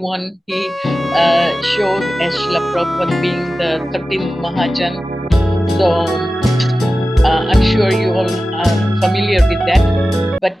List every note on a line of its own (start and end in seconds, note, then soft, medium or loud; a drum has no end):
0.51 1.58 C#5 medium
0.84 1.23 D2 soft
0.84 1.08 C#3 medium
0.84 1.08 F3 medium
0.84 1.23 F#3 soft
0.84 1.24 A3 soft
0.84 1.08 B3 medium
0.84 1.23 C4 soft
0.84 1.08 D4 medium
0.84 1.23 D#4 soft
1.22 5.28 C#2 soft
1.22 5.28 F3 soft
1.22 1.47 F3 soft
1.22 5.27 G#3 soft
1.22 5.28 B3 soft
1.22 1.46 B3 soft
1.22 5.27 D4 soft
1.22 1.45 D4 soft
1.63 1.97 B4 medium
1.96 2.20 F3 soft
1.96 2.20 B3 soft
1.96 2.19 D4 soft
2.00 2.39 B4 medium
2.37 2.76 G#4 medium
2.75 3.10 E4 medium
3.08 3.31 C#3 medium
3.08 3.31 F3 medium
3.08 3.32 B3 medium
3.08 3.32 D4 medium
3.08 3.90 F4 medium
4.19 4.43 F3 soft
4.19 4.43 B3 soft
4.19 4.42 D4 soft
4.56 4.79 C#3 medium
4.56 4.79 F3 medium
4.56 4.80 B3 medium
4.56 4.80 D4 medium
5.30 5.53 F#2 medium
5.30 6.40 F#2 medium
5.30 5.54 E3 medium
5.30 9.72 F#3 medium
5.30 6.39 G#3 soft
5.30 5.54 A3 medium
5.30 6.39 A3 soft
5.30 5.54 C#4 medium
5.30 9.72 E4 medium
5.30 6.39 E4 soft
5.30 9.72 G#5 medium
5.30 kick loud
5.30 closed hi-hat medium
5.68 5.92 E3 soft
5.68 5.91 A3 soft
5.68 5.91 C#4 soft
5.68 closed hi-hat medium
6.07 6.79 F#4 medium
6.07 closed hi-hat medium
6.42 7.51 B2 medium
6.42 6.66 E3 soft
6.42 6.65 A3 soft
6.42 6.65 C#4 soft
6.42 snare loud
6.42 closed hi-hat medium
6.79 7.02 F#2 medium
6.79 7.02 E3 medium
6.79 7.03 A3 medium
6.79 7.04 C#4 medium
6.79 7.17 A4 medium
6.79 closed hi-hat medium
7.16 7.50 G#3 soft
7.16 7.50 A3 soft
7.16 7.50 E4 soft
7.16 7.54 B4 medium
7.16 kick medium
7.16 closed hi-hat medium
7.52 7.75 F#2 medium
7.52 8.62 A2 medium
7.52 7.76 E3 medium
7.52 7.76 A3 medium
7.52 7.77 C#4 medium
7.52 7.91 A4 medium
7.52 kick loud
7.52 closed hi-hat medium
7.91 8.62 E4 medium
7.91 8.64 A4 medium
7.91 closed hi-hat medium
8.28 snare soft
8.28 closed hi-hat medium
8.64 9.73 G#2 medium
8.64 8.88 E3 soft
8.64 8.87 A3 soft
8.64 8.87 C#4 soft
8.64 snare loud
8.64 closed hi-hat medium
9.02 9.39 F#5 medium
9.02 closed hi-hat medium
9.39 9.57 E5 medium
9.39 kick medium
9.39 closed hi-hat medium
9.60 9.76 F#5 medium
9.75 9.97 F#2 medium
9.75 10.38 F#2 medium
9.75 9.98 E3 medium
9.75 10.25 G#3 soft
9.75 10.25 A3 soft
9.75 9.98 A3 medium
9.75 9.99 C#4 medium
9.75 10.38 E4 medium
9.75 10.25 E4 soft
9.75 9.94 E5 medium
9.75 10.38 G#5 medium
9.75 10.38 A5 medium
9.75 kick loud
9.75 closed hi-hat medium
9.97 10.13 C#5 medium
10.12 10.36 E3 soft
10.12 10.36 A3 soft
10.12 10.35 C#4 medium
10.12 10.30 B4 medium
10.12 closed hi-hat medium
10.32 10.38 C#5 medium